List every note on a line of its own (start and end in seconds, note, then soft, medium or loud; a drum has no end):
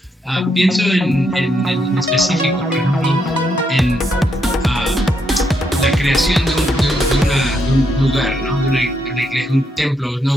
0.36 0.59 F#3 medium
0.36 2.76 C#4 medium
0.36 2.76 F#4 medium
0.58 0.66 G3 medium
0.63 2.76 F#5 medium
0.68 0.91 F#3 medium
0.90 0.98 G3 medium
1.00 1.23 F#3 medium
1.00 2.76 C#6 loud
1.22 1.30 G3 medium
1.33 1.56 F#3 medium
1.54 1.62 G3 medium
1.65 1.88 F#3 medium
1.86 1.94 G3 medium
1.97 2.00 F#3 medium
2.08 2.22 D#5 loud
2.13 4.48 E5 medium
2.18 2.26 F#3 medium
2.26 2.52 E3 medium
2.26 4.34 E4 medium
2.36 2.47 G#3 medium
2.36 2.54 C#5 medium
2.36 4.48 B5 medium
2.50 2.59 F#3 medium
2.50 2.57 G#3 medium
2.61 2.84 E3 medium
2.72 2.87 B4 medium
2.83 2.91 F#3 medium
2.93 3.16 E3 medium
3.04 3.19 B4 loud
3.15 3.23 F#3 medium
3.15 3.58 A#3 medium
3.25 3.48 E3 medium
3.36 3.46 B4 medium
3.47 3.55 F#3 medium
3.58 3.61 E3 medium
3.58 3.67 A#4 medium
3.79 4.02 F#3 medium
3.79 6.19 C#4 medium
3.79 3.94 C#5 loud
3.79 kick loud
3.79 snare soft
3.79 closed hi-hat medium
3.79 riser medium
3.79 high bongo soft
3.89 3.96 F#1 medium
3.89 6.19 F#4 medium
3.89 6.19 F#5 medium
3.89 6.19 C#6 medium
3.89 closed hi-hat soft
4.00 4.07 F#1 loud
4.00 4.09 G3 medium
4.00 open hi-hat loud
4.00 high bongo medium
4.11 4.17 F#1 medium
4.11 4.34 F#3 medium
4.11 4.26 B4 loud
4.11 closed hi-hat medium
4.22 kick loud
4.22 closed hi-hat medium
4.33 4.39 E1 medium
4.33 4.41 G3 medium
4.33 closed hi-hat soft
4.33 high bongo soft
4.43 4.50 F#1 loud
4.43 4.66 F#3 medium
4.43 4.58 A#4 medium
4.43 snare medium
4.43 open hi-hat loud
4.54 4.60 F#1 medium
4.54 closed hi-hat medium
4.54 high bongo medium
4.65 4.73 G3 medium
4.65 kick loud
4.65 snare medium
4.65 closed hi-hat medium
4.75 4.82 E1 medium
4.75 4.98 F#3 medium
4.75 4.90 A#4 loud
4.75 closed hi-hat soft
4.86 4.92 E1 loud
4.86 open hi-hat loud
4.86 high bongo soft
4.97 5.03 E1 medium
4.97 5.05 G3 medium
4.97 snare medium
4.97 closed hi-hat medium
5.08 5.31 F#3 medium
5.08 5.17 A#4 medium
5.08 kick loud
5.08 closed hi-hat medium
5.08 high bongo medium
5.18 5.25 F#1 medium
5.18 closed hi-hat soft
5.29 5.35 F#1 loud
5.29 5.37 G3 medium
5.29 5.39 G4 medium
5.29 snare medium
5.29 open hi-hat loud
5.40 5.46 F#1 medium
5.40 5.43 F#3 medium
5.40 closed hi-hat medium
5.40 high bongo soft
5.50 7.22 B3 medium
5.50 5.65 D#5 loud
5.50 kick loud
5.50 snare medium
5.50 closed hi-hat medium
5.56 7.22 E4 medium
5.61 5.67 E2 medium
5.61 5.69 F#3 medium
5.61 closed hi-hat soft
5.61 high bongo medium
5.72 5.78 E2 loud
5.72 5.95 E3 medium
5.72 snare medium
5.72 open hi-hat loud
5.83 5.89 E2 loud
5.83 5.97 C#5 loud
5.83 closed hi-hat medium
5.93 6.01 F#3 medium
5.93 kick loud
5.93 snare medium
5.93 closed hi-hat medium
5.93 high bongo soft
6.04 6.10 E1 medium
6.04 6.27 E3 medium
6.04 closed hi-hat soft
6.15 6.21 E1 loud
6.15 6.30 B4 loud
6.15 snare medium
6.15 open hi-hat loud
6.15 high bongo medium
6.25 6.32 E1 medium
6.25 6.34 F#3 medium
6.25 closed hi-hat medium
6.36 6.59 E3 medium
6.36 kick loud
6.36 snare medium
6.36 closed hi-hat medium
6.47 6.53 B1 medium
6.47 6.62 B4 medium
6.47 snare medium
6.47 closed hi-hat soft
6.47 high bongo soft
6.58 6.64 B1 loud
6.58 6.66 F#3 medium
6.58 snare loud
6.58 open hi-hat loud
6.68 6.75 B1 medium
6.68 6.91 E3 medium
6.68 snare medium
6.68 closed hi-hat medium
6.68 high bongo medium
6.79 6.89 B4 medium
6.79 kick loud
6.79 snare loud
6.79 closed hi-hat medium
6.90 6.96 E1 medium
6.90 6.98 F#3 medium
6.90 snare medium
6.90 closed hi-hat soft
7.00 7.07 E1 loud
7.00 7.04 E3 medium
7.00 7.10 A#4 medium
7.00 snare loud
7.00 open hi-hat loud
7.00 high bongo soft
7.11 7.17 E1 medium
7.11 snare loud
7.11 closed hi-hat medium
7.22 7.42 F#1 loud
7.22 7.42 F#3 loud
7.22 8.89 C#4 medium
7.22 7.38 C#5 loud
7.22 kick loud
7.22 crash medium
7.22 impact medium
7.28 8.89 F#4 medium